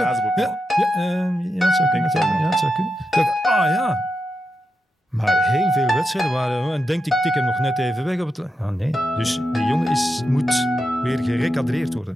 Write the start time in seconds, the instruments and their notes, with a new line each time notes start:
Already playing: mandolin F#5
0.70 mandolin G#5
1.61 mandolin F#5
2.16 mandolin G#5
2.22 mandolin A5
2.52 mandolin A5
3.13 mandolin G#5
3.45 mandolin F#5
5.27 mandolin F#5
5.89 mandolin A5
6.19 mandolin G#5
7.11 mandolin F#5
8.93 steel-string acoustic guitar E2 G#4, mandolin E5
9.25 steel-string acoustic guitar B3
9.55 steel-string acoustic guitar E3 G#4, mandolin G#5
9.87 steel-string acoustic guitar G#4, mandolin G#5
10.17 steel-string acoustic guitar B2
10.48 steel-string acoustic guitar G#4, mandolin F#5
10.78 steel-string acoustic guitar E2 G#4, mandolin E5
11.09 steel-string acoustic guitar B3
11.39 steel-string acoustic guitar E3 G#4
11.70 steel-string acoustic guitar G#4